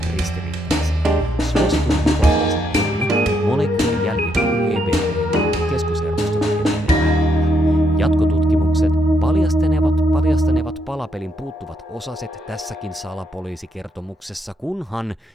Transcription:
Already playing: E2
0.03 ride
0.19 F2, kick, ride
0.53 ride
0.70 D#2, kick, snare, hi-hat pedal, ride
1.05 G#3 D4 G4, ride
1.19 A#1
1.39 snare
1.55 G#3 D4 G4, snare
1.70 D2, snare, hi-hat pedal
1.89 snare
2.06 snare
2.22 F2 F3 A#3 D#4 G#4, kick, crash
2.74 G#2 G4, kick, snare, hi-hat pedal, ride
3.01 G4
3.10 F3 A#3 D4 G#4, ride
3.26 G2, kick, ride
3.64 A#4
3.79 A#2, kick, snare, hi-hat pedal, ride
3.97 G2
4.15 F2 G#4
4.35 C3 G3 A#3 F4 G4, kick, ride
4.53 A#2
4.73 G2 A#4
4.92 F2, kick, snare, hi-hat pedal, ride
5.33 E3 G#3 D4 F#4 G#4, ride
5.53 E2, kick, ride
6.18 G#2, snare, hi-hat pedal
6.41 snare
6.65 snare
6.88 D#2 D#3 G3 C#4 D#4 F4, kick, crash
7.38 cymbal swell

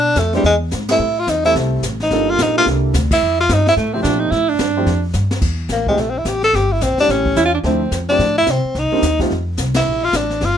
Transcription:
Already playing: B2 D4
0.16 F2 A3, kick, snare, hi-hat pedal
0.33 G3 G#3 C4 D4 E4 B4, snare
0.44 E2 G#3, brush sweep, kick, snare
0.71 G#2, snare, hi-hat pedal
0.88 G3 A3 C4 E4 A4, snare, ride
0.99 A2, brush sweep
1.19 F4
1.27 E2 D#4, kick, snare, hi-hat pedal
1.44 G3 A3 C4 E4 A4, snare
1.55 C2, brush sweep, kick, snare
1.83 A1, kick, snare, hi-hat pedal
2.00 D#4, snare
2.10 G1 G3 A#3 D4 F4 A4, brush sweep, kick, snare
2.30 F4
2.38 A#1, kick, snare, hi-hat pedal
2.42 D#4
2.56 G3 A#3 D4 E4 F4 A4
2.66 C2, brush sweep, kick, snare
2.94 D2, kick, snare, hi-hat pedal
3.11 E4, kick, crash
3.22 F2, brush sweep
3.40 F4
3.49 G2, kick, snare, hi-hat pedal
3.53 D#4
3.67 E4, snare
3.77 A2 A3, brush sweep, kick, snare
3.93 F3 A3 C4 E4 G4
4.02 A#2 D4, kick, snare, hi-hat pedal
4.19 D#4
4.31 A2 E4, brush sweep, kick, snare
4.49 D4
4.59 G2, kick, snare, hi-hat pedal
4.77 F3 A3 C4 E4 G4
4.86 F2, brush sweep, kick, snare
5.13 G2, snare, hi-hat pedal
5.31 snare
5.42 E2, brush sweep, kick, snare, crash
5.69 A1 A#3, kick, snare, hi-hat pedal
5.87 G3 G#3 A3 C4 E4 G4, kick
5.97 A#1 A3, brush sweep, kick, snare
6.10 C4
6.18 E4
6.25 A1 G4, kick, snare, hi-hat pedal
6.43 A4, snare
6.53 G1 G4, brush sweep, kick, snare
6.72 E4
6.81 A#1 C4, kick, snare, hi-hat pedal
6.98 G3 A3 C#4 D4 E4 G4, muted upright bass stroke, snare
7.09 A1 C#4, brush sweep, kick, snare
7.26 kick
7.36 E2 E4, kick, snare, hi-hat pedal
7.46 F4
7.54 D4
7.63 D2 F3 A3 C4 D4 E4, brush sweep, kick, snare
7.91 F2, kick, snare, hi-hat pedal
8.09 F3 A3 C4 D4 G4
8.19 A2, brush sweep, kick, snare
8.38 E4
8.46 C3, kick, snare, hi-hat pedal
8.51 C4
8.64 muted upright bass stroke
8.75 C2 D#4, brush sweep, kick, snare
8.92 G3 A#3 C4 D4 D#4
9.02 D#2, kick, snare, hi-hat pedal
9.20 G3 A3 C4 D#4 F4, kick, snare
9.30 F2, brush sweep, kick, snare
9.57 C2, kick, snare, hi-hat pedal
9.74 E4, snare, ride
9.85 A#1, brush sweep
10.04 F4
10.13 A1 D4, kick, snare, hi-hat pedal
10.30 snare
10.41 G1 F4, brush sweep, kick, snare

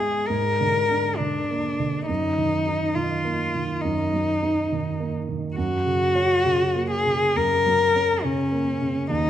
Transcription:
Already playing: G#2 B3 E4 G#4
0.00 G#3
0.27 G#2 A#4
0.61 D3
0.91 D4
1.17 D3 D4
1.51 A#3
1.80 D3
2.07 F#2 D#4
2.38 D#3
2.67 D#4
2.95 D#3 F4
3.25 A#3
3.55 D#3
3.81 F#2 D#4
4.14 F#3
4.43 D#4
4.72 D#3
5.00 A#3
5.29 D#3
5.56 F#2 F#4
5.86 C#3
6.15 C#4
6.45 C#3
6.76 A#3
6.91 G#4
7.05 C#3
7.36 F#2 A#4
7.66 F#3
7.96 C#4
8.24 C#3 C#4
8.52 A#3
8.81 C#3
9.09 D#2 D#4

